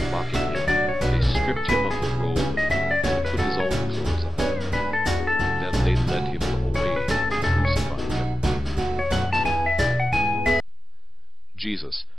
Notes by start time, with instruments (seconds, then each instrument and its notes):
0.00 upright bass B1, steel-string acoustic guitar B2 F#3 A3 D4 F#4, brush sweep
0.33 upright bass D2, steel-string acoustic guitar B2 F#3 A3 D4 F#4, upright piano F#3 A3 B3 D4 F#4, electric slide guitar E5, kick, snare, hi-hat pedal
0.55 electric slide guitar C#5, snare
0.67 upright bass A1, steel-string acoustic guitar B2 F#3 A3 D4 F#4, electric slide guitar D5, brush sweep, kick, snare
0.89 electric slide guitar C#5
1.01 upright bass B1, steel-string acoustic guitar B2 F#3 A3 D4 F#4, electric slide guitar B4, kick, snare, hi-hat pedal
1.22 upright piano G#3 B3 C#4 E4 G#4, electric slide guitar A4, kick, snare
1.34 upright bass C#2, steel-string acoustic guitar C#3 E3 B3 C#4 G#4, electric slide guitar G#4, brush sweep, kick, snare
1.56 electric slide guitar A4, muted upright bass stroke
1.68 upright bass G#1, steel-string acoustic guitar C#3 E3 B3 C#4 G#4, electric slide guitar B4, kick, snare, hi-hat pedal
1.90 electric slide guitar G#4, snare
2.02 upright bass B1, steel-string acoustic guitar C#3 E3 B3 C#4 G#4, brush sweep, kick, snare
2.23 upright piano G#3 B3 C#4 E4 G#4
2.36 upright bass C#2, steel-string acoustic guitar C#3 E3 B3 C#4 G#4, kick, snare, hi-hat pedal
2.57 electric slide guitar D#5, snare
2.70 upright bass F#2, steel-string acoustic guitar C#3 E3 A3 C#4 F#4, electric slide guitar E5, brush sweep, kick, snare
2.91 electric slide guitar D5
3.03 upright bass E2, steel-string acoustic guitar C#3 E3 A3 C#4 F#4, electric slide guitar C#5, kick, snare, hi-hat pedal
3.25 electric slide guitar B4, snare
3.37 upright bass G#2, steel-string acoustic guitar C#3 E3 A3 C#4 F#4, electric slide guitar A4, brush sweep, kick, snare
3.60 electric slide guitar C#5
3.71 upright bass A2, steel-string acoustic guitar C#3 E3 A3 C#4 F#4, upright piano F#3 A3 C#4 E4 F#4, kick, snare, hi-hat pedal
3.93 snare
4.05 upright bass E2, steel-string acoustic guitar E3 B3 D4 G#4, brush sweep, kick, snare
4.38 upright bass F#2, steel-string acoustic guitar E3 B3 D4 G#4, electric slide guitar C#5, kick, snare, hi-hat pedal
4.60 electric slide guitar A#4, snare
4.72 upright bass G#2, steel-string acoustic guitar E3 B3 D4 G#4, electric slide guitar B4, brush sweep, kick, snare
4.93 electric slide guitar A4
5.05 upright bass E2, steel-string acoustic guitar E3 B3 D4 G#4, upright piano G#3 B3 D4 E4 G#4, electric slide guitar F#4, kick, snare, hi-hat pedal
5.27 electric slide guitar A4
5.39 upright bass F#2, steel-string acoustic guitar C#3 E3 A3 C#4 F#4, brush sweep, kick, snare
5.73 upright bass B1, steel-string acoustic guitar C#3 E3 A3 C#4 F#4, kick, snare, hi-hat pedal
5.95 snare
6.07 upright bass C#2, steel-string acoustic guitar C#3 E3 A3 C#4 F#4, brush sweep, kick, snare
6.41 upright bass B1, steel-string acoustic guitar C#3 E3 A3 C#4 F#4, upright piano A3 C#4 E4 F#4 A4, kick, snare, hi-hat pedal
6.74 upright bass A1, steel-string acoustic guitar C#3 E3 A3 C#4 G#4, electric slide guitar C#5, brush sweep, kick, snare
6.96 electric slide guitar B4
7.08 upright bass G#1, steel-string acoustic guitar C#3 E3 A3 C#4 G#4, electric slide guitar A4, kick, snare, hi-hat pedal
7.30 electric slide guitar G#4, snare
7.41 upright bass E1, steel-string acoustic guitar C#3 E3 A3 C#4 G#4, electric slide guitar A4, brush sweep, kick, snare
7.65 electric slide guitar C#5
7.76 upright bass A1, steel-string acoustic guitar C#3 E3 A3 C#4 G#4, kick, snare, hi-hat pedal
7.97 upright piano A3 B3 D#4 F#4 A4, snare
8.09 upright bass B1, steel-string acoustic guitar B2 F#3 A3 D#4 F#4, brush sweep, kick, snare
8.43 upright bass C#2, steel-string acoustic guitar B2 F#3 A3 D#4 F#4, kick, snare, hi-hat pedal
8.65 snare
8.77 upright bass D#2, steel-string acoustic guitar B2 F#3 A3 D#4 F#4, brush sweep, kick, snare
8.99 electric slide guitar C#5
9.10 upright bass F#2, steel-string acoustic guitar B2 F#3 A3 D#4 F#4, electric slide guitar F#5, kick, snare, hi-hat pedal
9.32 upright piano G#3 B3 E4 G#4 B4, electric slide guitar A5, snare
9.45 upright bass E2, steel-string acoustic guitar E3 B3 E4 G#4, electric slide guitar G#5, brush sweep, kick, snare
9.66 electric slide guitar E5
9.78 upright bass B2, steel-string acoustic guitar E3 B3 E4 G#4, electric slide guitar D5, kick, snare, hi-hat pedal
10.00 electric slide guitar F#5
10.12 upright bass G#2, steel-string acoustic guitar E3 B3 E4 G#4, electric slide guitar G#5, brush sweep, kick, snare
10.34 upright piano G#3 B3 E4 G#4 B4
10.46 upright bass E2, steel-string acoustic guitar E3 B3 E4 G#4, fiddle G#4, electric slide guitar E5, kick, snare, hi-hat pedal